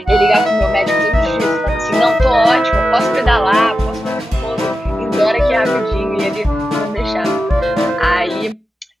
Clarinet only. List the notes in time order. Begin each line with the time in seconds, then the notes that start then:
0.06 F#5
0.46 E5
0.88 D#5
1.13 E5
1.26 C5
1.41 B4
1.69 D#5
1.93 E5
2.20 C5
2.33 D#5
2.44 E5
2.57 C5
2.84 B4
2.98 C5
3.10 B4
3.22 A4
5.12 G4
5.39 D5
5.51 C5
5.66 B4
5.79 A4
5.94 G4
7.24 G4
7.50 D5
7.62 C5
7.76 D5
7.88 C5
7.99 B4